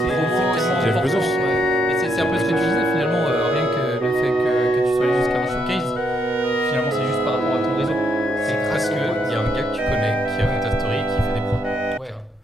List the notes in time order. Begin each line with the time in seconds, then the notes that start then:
Already playing: B2 B3 F#4 D#5
0.08 G#4 D#5 G#5
0.58 E5 F#5
1.07 A#2 C#4 F#4 F#5 A#5
2.05 C#4 E4 G#5
2.53 F#5
3.02 D#4 G#4 C#5 F#5
3.52 E4 E5
4.00 B2 D#4 F#4 D#5
4.49 C#5 D#5
4.99 C#4 D#5 F#5
5.49 B3 B4 E5
5.96 A#4 F#5
6.44 D#5
6.91 G#2 B3 G#4 E5
7.40 E4
7.87 C#4 E5 G#5
8.36 D#4 C#5
8.83 E4 B4 F#5
9.30 C#4 E5
9.78 G2 B3 D#5 G5
10.25 E5
10.71 B3
11.64 D#5 F#5 G5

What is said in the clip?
promo. c'est tellement important. Bezos. en fait. Ouais. Et c'est un peu ce que tu disais finalement, euh, rien que le fait que, que tu sois allé jusqu'à un showcase, finalement c'est juste par rapport à ton réseau. C'est grâce parce qu'il y a un gars que tu connais qui a Ouais. vu ta story et qui fait des prods. Ouais.